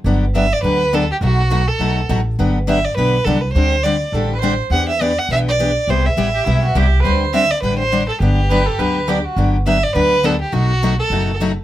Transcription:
X:1
M:4/4
L:1/16
Q:"Swing" 1/4=206
K:G
V:1 name="Violin"
z4 e2 d2 B4 A2 G2 | F6 A6 z4 | z4 e2 d2 B4 A2 B2 | c4 d4 z8 |
f2 e2 d2 f2 e2 d6 | c2 e12 z2 | z4 e2 d2 B2 c4 A2 | G12 z4 |
z4 e2 d2 B4 A2 G2 | F6 A6 z4 |]
V:2 name="Violin"
z16 | z16 | z16 | z8 A3 B c3 z |
z16 | z6 G2 E2 F2 G3 B | c3 z12 z | z4 B2 A2 B4 G3/2 G/2 F2 |
z16 | z16 |]
V:3 name="Steel-string acoustic guitar"
[D,F,B,DG]2 z2 [D,F,B,DG]2 z2 [D,F,B,DG]2 z2 [D,F,B,DG]2 z2 | [B,,F,A,^DF]2 z2 [B,,F,A,DF]2 z2 [B,,F,A,DF]2 z2 [B,,F,A,DF]2 z2 | [D,F,B,DG]2 z2 [D,F,B,DG]2 z2 [D,F,B,DG]2 z2 [D,F,B,DG]2 z2 | [D,G,CDG]2 z2 [D,G,CDG]2 z2 [D,G,CDG]2 z2 [D,G,CDG]2 z2 |
[E,B,DG]2 z2 [E,B,DG]2 z2 [E,B,DG]2 z2 [E,B,DG]2 z2 | [C,G,B,EG]2 z2 [C,G,B,EG]2 z2 [C,G,B,EG]2 z2 [C,G,B,EG]2 z2 | [D,G,CDG]2 z2 [D,G,CDG]2 z2 [D,G,CDG]2 z2 [D,G,CDG]2 z2 | [D,F,B,DG]2 z2 [D,F,B,DG]2 z2 [D,F,B,DG]2 z2 [D,F,B,DG]2 z2 |
[D,F,B,DG]2 z2 [D,F,B,DG]2 z2 [D,F,B,DG]2 z2 [D,F,B,DG]2 z2 | [B,,F,A,^DF]2 z2 [B,,F,A,DF]2 z2 [B,,F,A,DF]2 z2 [B,,F,A,DF]2 z2 |]
V:4 name="Upright bass" clef=bass
G,,,8 D,,8 | B,,,8 B,,,4 A,,,4 | G,,,8 B,,,4 C,,4 | D,,8 A,,,8 |
E,,8 B,,,8 | C,,4 A,,,4 B,,,4 C,,4 | D,,8 A,,,8 | G,,,8 D,,8 |
G,,,8 D,,8 | B,,,8 F,,,8 |]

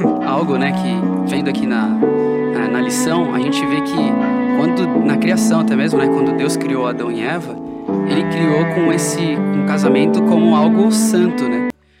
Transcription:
X:1
M:4/4
L:1/8
Q:1/4=61
K:Bm
V:1 name="Felt piano"
B,,,2 F,,2 [D,FA]4 | A,,,2 E,,2 [CGA]4 | G,,2 D,2 [DGB]4 |]
V:2 name="Cello"
F,3 A, B,3 C | B,2 A,2 E,3 z | E,3 G, A,3 B, |]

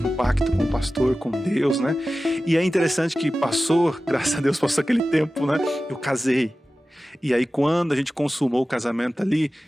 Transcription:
X:1
M:5/4
L:1/16
Q:1/4=163
K:D
V:1 name="Synth arpeggio sound"
F4 E2 D4 D4 E4 C2 | E2 C2 E4 z2 F4 E2 C2 E2 | F4 E2 D4 D4 E4 C2 | [DFAd]16- [DFAd]4- |
[DFAd]16- [DFAd]4 |]
V:2 name="Upright bass" clef=bass
F,,, z F,,,2 z F,, F,,, F,,,2 z A,,,2 z8 | z16 z4 | z16 z4 | z16 z4 |
z16 z4 |]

